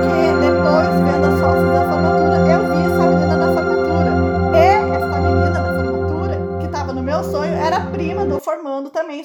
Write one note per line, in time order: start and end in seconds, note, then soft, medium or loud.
0.00 5.95 F2 medium
0.00 5.94 F3 medium
0.00 8.39 F4 medium
0.00 8.39 G4 medium
0.00 8.39 C5 medium
0.00 5.93 F5 medium
5.94 8.39 F2 medium
5.94 8.39 F3 medium
5.94 8.39 F5 medium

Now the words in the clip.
que depois, vendo as fotos da formatura, eu vi essa menina na formatura. E essa menina da formatura, que tava no meu sonho, era prima do formando também,